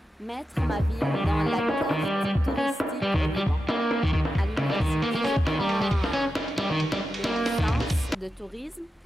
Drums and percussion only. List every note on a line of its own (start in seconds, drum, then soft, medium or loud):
0.57 kick loud
0.57 ride medium
0.69 snare soft
0.79 kick medium
0.79 ride medium
1.02 snare loud
1.02 ride medium
1.14 snare soft
1.24 kick medium
1.24 ride medium
1.46 ride medium
1.68 snare medium
1.68 ride medium
1.81 snare loud
1.81 ride medium
1.91 snare loud
1.91 ride medium
2.13 ride medium
2.25 ride soft
2.35 kick loud
2.35 ride medium
2.48 snare soft
2.58 ride medium
2.80 snare loud
2.80 ride medium
2.92 ride soft
3.02 ride medium
3.14 kick medium
3.24 ride medium
3.46 kick medium
3.46 open hi-hat medium
3.69 snare loud
3.69 ride medium
3.81 ride soft
3.91 snare medium
3.91 ride medium
4.03 kick medium
4.13 kick loud
4.13 ride medium
4.25 snare soft
4.35 kick medium
4.35 ride medium
4.57 snare loud
4.57 ride medium
4.70 snare medium
4.80 kick medium
4.80 ride medium
5.02 ride medium
5.24 ride medium
5.36 kick loud
5.47 snare loud
5.47 ride medium
5.69 ride medium
5.82 ride soft
5.91 kick loud
5.91 ride medium
6.04 snare soft
6.13 ride medium
6.35 snare loud
6.35 ride medium
6.48 ride soft
6.58 snare loud
6.58 ride medium
6.80 ride medium
6.92 snare loud
6.92 ride medium
7.14 ride medium
7.24 snare loud
7.24 ride medium
7.36 ride soft
7.46 snare medium
7.46 ride medium
7.58 kick medium
7.68 kick loud
7.68 ride medium
7.80 snare soft
7.90 kick medium
7.90 ride medium